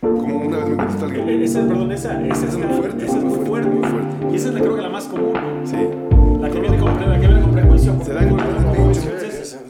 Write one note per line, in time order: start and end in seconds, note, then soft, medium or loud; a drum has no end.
0.03 0.56 A#3 medium
0.03 4.55 A#3 medium
0.03 0.56 D4 medium
0.03 0.56 F4 medium
0.03 0.56 A4 loud
0.03 closed hi-hat medium
0.42 closed hi-hat medium
0.60 1.13 A#3 medium
0.60 1.13 D4 medium
0.60 1.13 F4 medium
0.60 1.13 A4 medium
0.60 closed hi-hat medium
0.80 clap loud
0.80 closed hi-hat medium
1.17 2.68 C2 medium
1.17 2.68 D3 medium
1.17 1.51 A#3 medium
1.17 1.51 D4 medium
1.17 2.68 E4 medium
1.17 1.51 E4 medium
1.17 1.51 G4 medium
1.17 closed hi-hat medium
1.37 closed hi-hat medium
1.54 1.65 A#3 medium
1.54 1.65 D4 medium
1.54 1.65 E4 medium
1.54 1.65 G4 medium
1.54 closed hi-hat medium
1.94 closed hi-hat medium
2.12 2.64 A#3 medium
2.12 2.65 D4 medium
2.12 2.65 E4 medium
2.12 2.65 G4 medium
2.12 closed hi-hat medium
2.31 clap loud
2.31 closed hi-hat medium
2.69 4.57 D3 medium
2.69 2.79 C4 medium
2.69 2.79 D4 medium
2.69 2.79 F4 medium
2.69 4.57 G4 medium
2.69 2.79 G4 medium
2.69 closed hi-hat medium
2.89 closed hi-hat medium
3.06 3.59 C4 medium
3.06 3.60 D4 medium
3.06 3.60 F4 medium
3.06 3.60 G4 loud
3.06 closed hi-hat medium
3.46 closed hi-hat medium
3.63 4.16 C4 medium
3.63 4.17 D4 medium
3.63 4.17 F4 medium
3.63 4.17 G4 medium
3.63 closed hi-hat medium
3.84 clap loud
3.84 closed hi-hat medium
4.20 4.54 C4 medium
4.20 4.54 D4 medium
4.20 4.55 F4 medium
4.20 4.55 G4 medium
4.20 closed hi-hat medium
4.41 closed hi-hat medium
4.59 6.10 D3 medium
4.59 4.69 C4 medium
4.59 6.10 C4 medium
4.59 4.69 D4 medium
4.59 4.69 F4 medium
4.59 6.10 F4 medium
4.59 4.69 A4 medium
4.59 closed hi-hat medium
4.98 closed hi-hat medium
5.16 5.69 C4 medium
5.16 5.69 D4 medium
5.16 5.69 F4 medium
5.16 5.69 A4 medium
5.16 clap soft
5.16 closed hi-hat medium
5.36 clap loud
5.36 closed hi-hat medium
5.72 5.82 C4 medium
5.72 5.83 D4 medium
5.72 5.83 F4 medium
5.72 5.83 A4 loud
5.72 closed hi-hat medium
5.92 closed hi-hat medium
6.11 6.23 G1 medium
6.11 6.63 A#3 medium
6.11 6.64 D4 medium
6.11 6.64 F4 medium
6.11 6.64 A4 loud
6.11 kick loud
6.11 closed hi-hat medium
6.49 closed hi-hat medium
6.67 6.91 G1 medium
6.67 7.20 A#3 medium
6.67 7.21 D4 medium
6.67 7.21 F4 medium
6.67 7.21 A4 medium
6.67 closed hi-hat medium
6.87 clap loud
6.87 closed hi-hat medium
7.06 7.29 C2 medium
7.25 9.10 D3 medium
7.25 7.58 A#3 medium
7.25 8.76 A#3 medium
7.25 7.59 D4 medium
7.25 7.59 E4 medium
7.25 8.76 E4 medium
7.25 7.59 G4 medium
7.25 kick loud
7.25 closed hi-hat medium
7.44 7.56 A#2 medium
7.44 closed hi-hat soft
7.62 7.72 A#3 medium
7.62 7.73 D4 medium
7.62 7.73 E4 medium
7.62 7.73 G4 medium
7.62 muted fingered electric bass stroke soft
7.62 kick loud
7.62 closed hi-hat medium
7.82 7.94 C3 medium
8.01 closed hi-hat medium
8.19 8.32 C2 loud
8.19 8.72 A#3 medium
8.19 8.72 D4 medium
8.19 8.73 E4 medium
8.19 8.73 G4 medium
8.19 closed hi-hat medium
8.39 clap loud
8.39 closed hi-hat medium
8.58 8.70 C2 medium
8.76 8.89 A#1 medium
8.76 9.10 A#3 medium
8.76 8.86 C4 medium
8.76 8.86 D4 medium
8.76 8.87 F4 medium
8.76 8.87 G4 medium
8.76 9.10 G4 medium
8.76 closed hi-hat medium
8.96 closed hi-hat medium